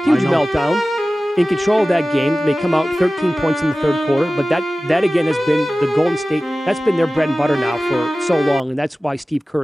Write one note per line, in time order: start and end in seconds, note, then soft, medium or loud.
0.00 0.13 F4 medium
0.14 0.55 G4 medium
0.57 0.97 A#4 medium
0.98 1.38 G#4 medium
1.38 1.77 G4 medium
1.79 2.58 D4 medium
2.58 2.97 F4 medium
2.98 3.17 G4 medium
3.18 3.36 D#4 medium
3.37 3.76 D4 medium
3.76 4.14 D#4 medium
4.17 4.92 F4 soft
4.91 5.29 G4 medium
5.31 5.68 B4 medium
5.69 6.06 G#4 medium
6.06 6.43 G4 medium
6.44 7.16 C4 medium
7.17 7.55 D#4 medium
7.54 7.74 G4 medium
7.75 7.93 F4 medium
7.93 8.13 D#4 medium
8.14 8.33 F4 medium
8.33 8.60 G4 medium